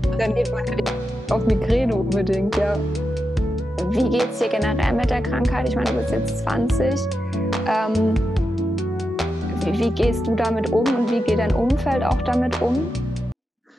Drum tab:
HH |xxxxxxxxxxxxxxxx|xxxxxxxxxxxxxxxx|xxxxxxxxxxxxxxxx|xxxxxxxxxxxxxxxx|
CP |----x-------x---|----xx------x---|----x-------x---|----xx------x---|
BD |o------oo-------|o------oo-o-----|o------oo-------|o------oo-o-----|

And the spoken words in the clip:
Also Dann geht man ja direkt nicht auf Migräne unbedingt, ja. Genau. Wie geht es dir generell mit der Krankheit? Ich meine, du bist jetzt 20. Ähm, wie, wie, gehst du damit um und wie geht dein Umfeld auch damit um?